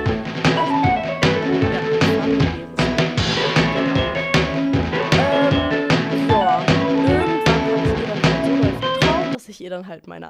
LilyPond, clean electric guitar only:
\new Staff \with { instrumentName = "Clean electric guitar" } { \time 4/4 \key a \mixolydian \tempo 4 = 154 r4 \tuplet 3/2 { r8 b''8 a''8 fis''8 e''8 cis''8 b'8 a'8 fis'8 } | a'2 r2 | r8 <a' cis''>8 <a' cis''>8 <c'' e''>8 <c'' e''>8 cis''4 r8 | r8 <a' cis''>8 <a' cis''>8 <c'' e''>8 <c'' e''>8 a'4 r8 |
\tuplet 3/2 { a''8 fis''8 e''8 cis''8 b'8 a'8 fis'8 a'4~ } a'4~ | a'8 r2 c''8 e''4 | }